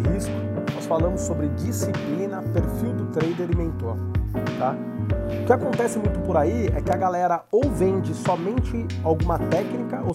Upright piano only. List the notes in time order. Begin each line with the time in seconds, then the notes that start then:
0.04 A#2 F3 G3 A3 D4
0.54 A#2 F3 G3 A3 D4
0.98 A#2 F3 G3 A3 D4
1.80 A#2 F3 G3 A3 D4
2.56 B2 F#3 G#3 A#3 D#4
4.34 B2 F#3 G#3 A#3 D#4
5.09 A#2 F3 G3 A3 D4
5.60 A#2 F3 G3 A3 D4
6.04 A#2 F3 G3 A3 D4
6.85 A#2 F3 G3 A3 D4
7.61 B2 F#3 G#3 A#3 D#4
9.39 B2 F#3 G#3 A#3 D#4